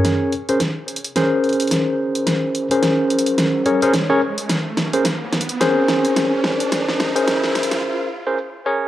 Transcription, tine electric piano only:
X:1
M:4/4
L:1/16
Q:"Swing 16ths" 1/4=108
K:Bbm
V:1 name="Tine electric piano"
[DABd]2 z [DABc] z4 [DABc]8- | [DABc]3 [DABc]6- [DABc] [DABd] [DABc] z [DABd] z2 | z3 [DABc] z4 [DABc]8- | [DABc]3 [DABc]6- [DABc] z [DABc] z2 [DABd]2 |]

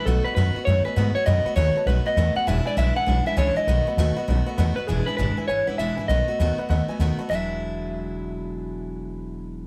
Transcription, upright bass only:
X:1
M:4/4
L:1/8
Q:"Swing" 1/4=199
K:E
V:1 name="Upright bass" clef=bass
B,,, z F,, z F,, z G,, z | F,, z D,, z B,,, z E,, z | E,,, z B,,, z B,,, z C,, z | B,,, z D,, z B,,, z E,, z |
E,,, z G,,, z G,,, G,,, E,,, G,,, | B,,, z D,, z D,, z D,, z | E,,,8- | E,,,8 |]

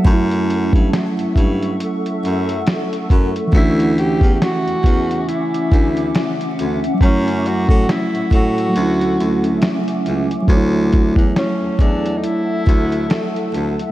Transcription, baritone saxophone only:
X:1
M:4/4
L:1/16
Q:"Swing 16ths" 1/4=69
K:D
V:1 name="Baritone saxophone" clef=bass
F,,3 G,, z G,, G,,2 z2 F,,2 z2 F,, z | D,,3 E,, z E,, E,,2 z2 D,,2 z2 D,, z | F,,3 A,, z A,, A,,2 D,,2 D,,2 z2 C,, z | D,,3 E,, z E,, E,,2 z2 D,,2 z2 D,, z |]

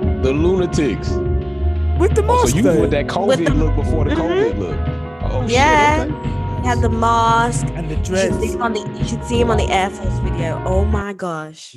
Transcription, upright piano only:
X:1
M:4/4
L:1/8
Q:"Swing 16ths" 1/4=87
K:Ebm
V:1 name="Upright piano"
[G,A,Df]3 [G,A,DF]4- [G,A,DF] | [A,CG]3 [A,CG]4- [A,CG] | [B,CG]3 [B,CG]4- [B,CG] | [G,A,DF]3 [G,A,Df]4- [G,A,Df] |]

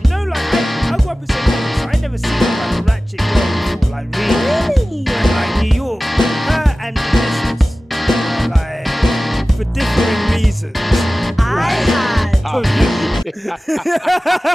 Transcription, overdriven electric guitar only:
X:1
M:4/4
L:1/8
Q:"Swing" 1/4=127
K:Eb
V:1 name="Overdriven electric guitar" clef=bass
z [E,B,_DG] [E,B,DG] z2 [E,B,DG] [E,B,DG] z | z [B,,F,A,D] [B,,F,A,D] z2 [B,,F,A,D] [B,,F,A,D] z | z [B,,F,A,D] [B,,F,A,D] z2 [B,,F,A,D] [B,,F,A,D] z | z [E,B,_DG] [E,B,DG] z2 [E,B,DG] [E,B,DG] z |
z [E,B,_DG] [E,B,DG] z2 [E,B,DG] [E,B,DG] z | z [B,,F,A,D] [B,,F,A,D] z2 [B,,F,A,D] [B,,F,A,D] z | z [B,,F,A,D] [B,,F,A,D] z2 [B,,F,A,D] [B,,F,A,D] z |]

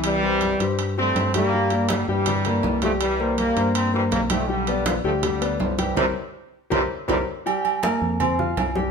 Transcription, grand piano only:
X:1
M:4/4
L:1/8
Q:1/4=162
K:Cmix
V:1 name="Grand piano"
[E,Ee] [G,Gc]2 [G,Gc]2 [G,Gc]2 [G,Gg] | [G,Gg] [B,Bd]2 [G,Gg] [G,Gg] [B,Bd]2 [G,Gg]- | [G,Gg] [B,Bc]2 [B,Bc]2 [B,Bc]2 [G,Gg] | [G,Gg] [=B,=Bd]2 [G,Gg] [G,Gg] [B,Bd]2 [G,Gg] |
[GBc] z3 [GBc] z [GBc] z | [G,Gg]2 [B,Bb]2 [Ccc'] [Fff']2 [G,Gg] |]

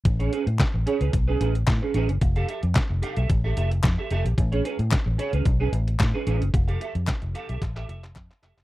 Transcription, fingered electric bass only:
X:1
M:4/4
L:1/16
Q:1/4=111
K:A
V:1 name="Fingered electric bass" clef=bass
A,,,2 z A,, z A,,, z C,, B,,,2 A,,,2 A,, z A,,, F,,, | =F,,,2 z =F,, z F,,, z B,,, A,,,2 F,,,2 F,, z F,,, _B,,, | A,,,2 z A,, z A,,, z C,, B,,,2 A,,,2 A,, z A,,, F,,, | =F,,,2 z =F,, z F,,, z B,,, A,,,2 F,,,2 F,, z F,,, ^F,,, |]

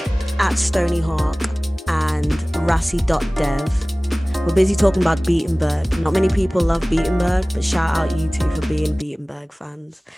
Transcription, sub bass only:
X:1
M:4/4
L:1/16
Q:"Swing 16ths" 1/4=133
K:Db
V:1 name="Sub bass" clef=bass
D,,6 D,,3 D,,6 z | E,,6 E,,3 E,,,6 z | D,,6 D,,3 D,,6 z | E,,6 E,,3 z E,,,4 B,,,2 |
D,,6 D,,3 D,,6 z |]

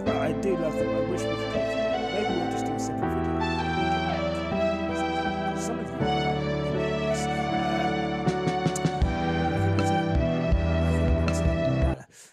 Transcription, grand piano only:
X:1
M:4/4
L:1/8
Q:1/4=81
K:Em
V:1 name="Grand piano"
[A,Cc]2 [A,Cc]2 [A,Cd]2 [A,CG]2 | [EFG]2 [F,E]2 [G,EG]2 [G,EG]2 | [F,DA]2 [F,DA]2 [F,DE]2 [F,DF]2 | [G,Ed] [G,EB] [G,Ed]2 [G,Ed]2 [G,Ed]2 |]
V:2 name="Grand piano" clef=bass
[A,,,A,,]8 | E,,8 | [D,,D,]8 | E,3 z4 z |]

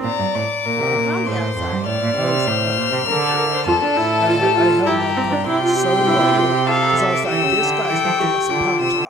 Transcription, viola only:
X:1
M:3/4
L:1/16
Q:1/4=99
K:Bb
V:1 name="Viola"
z12 | z12 | F D =E2 F G F2 E2 C D | =E F G2 E2 F G A4 |
G4 A2 G2 F4 |]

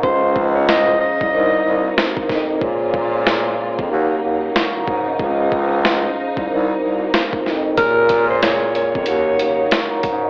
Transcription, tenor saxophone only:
X:1
M:4/4
L:1/16
Q:"Swing 16ths" 1/4=93
K:Bbm
V:1 name="Tenor saxophone"
c3 d e2 e6 z4 | z16 | z16 | B3 c d2 d6- d z3 |]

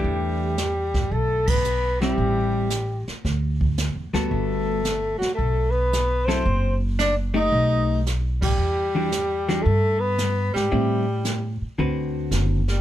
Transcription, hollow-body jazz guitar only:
X:1
M:4/4
L:1/8
Q:"Swing" 1/4=112
K:Em
V:1 name="Hollow-body jazz guitar"
[E,A,DG]2 z4 z [G,CE]- | [G,CE]2 z4 z [G,B,FA]- | [G,B,FA]2 z4 z [F,CEA] | z3 [A,^DG]3 z2 |
z [E,G,DF] z [E,G,DF] z4 | [G,CE] z3 [D,CFB]3 z |]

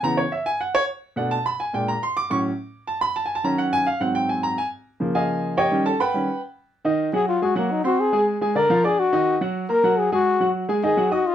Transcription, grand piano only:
X:1
M:4/4
L:1/8
Q:1/4=211
K:G#m
V:1 name="Grand piano"
a c e g f c z2 | f =a b g =g ^a ^b =d' | c' z3 =a b (3a g a | a f g ^e f =g ^g a |
g z3 [Gd^eg]3 [=Gcd=g]- | [=Gcd=g] [=A=a] [Bfgb]3 z3 | [D,Dd]2 [F,Ff]2 [G,Gg] [F,Ff]2 [^B,^B^b]- | [^B,^B^b] [G,Gg]2 [G,Gg] [=D,=D=d] [^E,^E^e] [Dd=d']2 |
[D,Dd]2 [F,Ff]2 [A,Aa] [F,Ff]2 [G,Gg]- | [G,Gg] [F,Ff]2 [G,Gg] [D,Dd] [F,Ff] [Ddd']2 |]
V:2 name="Grand piano" clef=bass
[C,E,B,] z6 z | [B,,=A,=D] z3 [^A,,G,D] z3 | [=A,,F,C] z6 z | [D,F,C]3 z [G,,F,^B,]4 |
z3 [C,^E,A,]4- [C,E,A,] | [D,=G,C] z2 [D,G,C] z4 | z8 | z8 |
z8 | z8 |]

